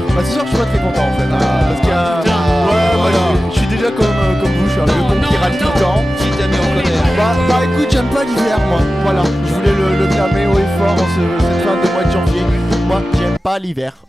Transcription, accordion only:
0.09 0.43 D5 medium
0.43 0.76 E5 medium
0.76 0.98 F5 medium
0.98 1.31 G5 loud
1.33 1.65 G5 loud
1.66 2.04 F5 medium
2.28 2.72 A5 medium
2.71 3.32 C6 loud
4.01 4.46 E5 loud
4.44 4.85 D5 loud
4.88 4.98 C5 medium
5.11 6.80 D5 loud
7.02 7.05 B4 medium
7.07 7.91 C5 loud
7.95 8.15 A#4 medium
8.16 8.36 A#4 medium
8.36 8.77 D#4 medium
8.36 9.21 G4 loud
9.66 9.88 D5 loud
9.87 9.89 E5 medium
9.87 10.53 F5 loud
10.56 10.76 G5 medium
10.76 10.97 F5 medium
11.00 11.20 C5 loud
11.21 11.41 A4 medium
11.41 12.24 C4 loud
11.41 12.25 F4 loud
13.17 13.36 D5 loud

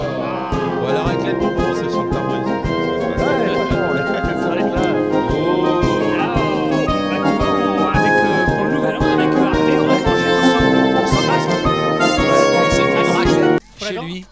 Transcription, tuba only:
0.00 0.43 C2 soft
0.52 0.96 F2 medium
1.04 1.44 C2 medium
1.57 2.02 F2 medium
2.11 2.55 C2 medium
2.64 3.09 E2 medium
3.18 3.62 E2 medium
3.70 4.15 F2 medium
4.23 4.67 C2 medium
4.76 5.20 G#2 medium
5.30 5.74 D#2 medium
5.82 6.27 G#2 medium
6.34 6.79 D#2 medium
6.88 7.32 G2 medium
7.41 7.85 G2 medium
7.94 8.38 G#2 medium
8.47 8.86 D#2 medium
8.99 9.44 D#2 medium
9.53 9.97 D#2 medium
10.05 10.50 F2 medium
10.59 11.03 C2 medium
11.12 11.56 D#2 medium
11.65 12.09 D#2 medium
12.18 12.63 C#2 medium
12.71 13.16 C#2 medium
13.25 13.58 D#2 loud

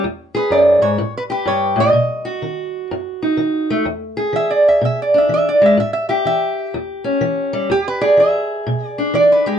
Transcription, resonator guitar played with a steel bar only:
0.37 0.53 B4 medium
0.52 0.82 D5 medium
0.82 1.13 C#5 medium
1.17 1.22 B4 medium
1.32 1.48 B4 medium
1.47 1.79 C#5 medium
1.80 3.35 D#5 loud
4.36 4.51 E5 medium
4.51 4.66 D5 medium
4.68 4.83 E5 medium
4.85 4.99 E5 loud
5.02 5.16 D5 medium
5.18 5.32 E5 medium
5.34 5.48 E5 medium
5.49 5.63 D5 medium
5.66 5.79 E5 medium
5.80 5.92 E5 medium
5.93 6.08 E5 loud
6.09 6.25 E5 medium
6.27 6.73 E5 medium
7.71 7.86 G4 medium
7.88 8.03 B4 loud
8.01 8.17 D5 medium
8.20 8.87 E5 medium
8.87 9.13 D5 medium
9.15 9.30 D5 medium
9.32 9.47 B4 medium
9.47 9.59 G4 medium

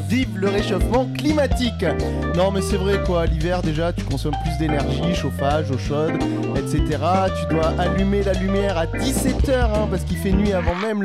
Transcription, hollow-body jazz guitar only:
0.60 0.80 D#5 medium
0.80 1.16 E5 loud
1.52 1.64 F5 loud
1.66 1.87 E5 loud
1.88 2.00 G4 medium
2.03 2.23 A#4 medium
2.23 2.35 D5 loud
2.37 2.58 E5 loud
2.59 2.70 G4 medium
2.72 2.93 A#4 medium
2.94 3.07 D5 medium
3.07 3.41 E5 medium
4.33 4.46 G5 loud
4.47 4.68 F5 medium
4.69 4.83 G5 loud
4.83 5.04 E5 loud
5.04 5.16 D5 loud
5.18 5.38 D#5 loud
5.39 5.54 D5 loud
5.54 5.74 C5 medium
5.74 5.89 A#4 medium
5.89 6.10 A4 medium
6.08 6.21 C4 medium
6.22 6.44 D#4 medium
6.44 6.57 G4 medium
6.57 6.79 A4 loud
6.79 6.87 E4 loud
7.14 7.27 C#5 loud
7.29 7.50 D5 loud
7.50 7.63 G4 medium
7.63 7.85 A#4 medium
7.86 7.98 D5 loud
7.99 8.21 E5 loud
8.21 8.33 F5 loud
8.36 8.46 E5 medium
8.48 8.58 D5 medium
8.60 9.09 A#4 medium
9.76 9.95 E3 medium
9.76 9.96 A#3 medium
9.76 9.96 D4 medium
10.33 10.44 E3 medium
10.33 10.45 A#3 medium
10.33 10.45 D4 medium

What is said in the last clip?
Vive le réchauffement climatique. Non, mais c'est vrai quoi. L'hiver déjà, tu consommes plus d'énergie, chauffage, eau chaude, etc. Tu dois allumer la lumière à 17 h hein, parce qu'il fait nuit avant même